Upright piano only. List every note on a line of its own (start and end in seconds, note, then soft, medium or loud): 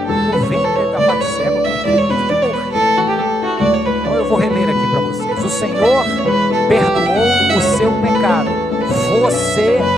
0.08 0.93 E1 medium
0.08 0.94 E2 medium
0.34 0.53 C#3 medium
0.54 0.78 E3 medium
0.78 0.97 E4 medium
0.98 1.82 D1 medium
0.98 1.83 D2 medium
1.21 1.41 A2 medium
1.41 1.66 D3 medium
1.66 1.85 A3 medium
1.85 2.70 E1 medium
1.85 2.71 E2 medium
2.11 2.30 B2 medium
2.30 2.54 E3 medium
2.54 2.73 B3 medium
2.74 3.58 A1 medium
2.74 3.60 A2 medium
2.97 3.17 E3 medium
3.18 3.42 A3 medium
3.42 3.61 E4 medium
3.60 4.45 D1 medium
3.60 4.46 D2 medium
3.87 4.06 A2 medium
4.05 4.30 D3 medium
4.30 4.49 A3 medium
4.50 5.34 E1 medium
4.50 5.36 E2 medium
4.75 4.94 B2 medium
4.93 5.18 D3 medium
5.19 5.37 B3 medium
5.37 6.21 A1 medium
5.37 5.80 A2 medium
5.61 5.97 A3 medium
5.61 5.97 B3 soft
5.61 5.97 C#4 medium
5.80 6.23 E2 medium
6.05 6.21 A3 medium
6.05 6.22 B3 soft
6.05 6.21 C#4 medium
6.24 7.09 E1 medium
6.24 6.68 E2 medium
6.50 6.86 G3 medium
6.50 6.86 B3 soft
6.50 6.86 E4 medium
6.69 7.12 B1 medium
6.95 7.10 G3 medium
6.95 7.11 B3 soft
6.95 7.11 E4 medium
7.15 7.98 F#1 medium
7.15 7.57 F#2 medium
7.39 7.74 A3 medium
7.39 7.74 C#4 soft
7.39 7.75 F#4 medium
7.58 8.00 C#2 medium
7.82 7.97 A3 medium
7.82 7.97 C#4 soft
7.82 7.98 F#4 medium
8.02 8.85 A1 medium
8.02 8.44 A2 medium
8.27 8.62 A3 medium
8.27 8.62 C#4 soft
8.27 8.62 E4 medium
8.46 8.88 E2 medium
8.71 8.86 A3 soft
8.71 8.86 C#4 soft
8.71 8.86 E4 medium
8.89 9.73 B1 medium
8.89 9.31 B2 medium
9.13 9.49 B3 medium
9.13 9.49 D4 soft
9.13 9.49 F#4 medium
9.31 9.75 F#2 medium
9.57 9.73 B3 medium
9.57 9.72 D4 soft
9.57 9.73 F#4 medium
9.78 9.97 F#1 medium
9.78 9.97 F#2 medium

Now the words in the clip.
no ventre da Batseba, por que, que ele teve que morrer? Então eu vou reler aqui para vocês. O Senhor perdoou o seu pecado, você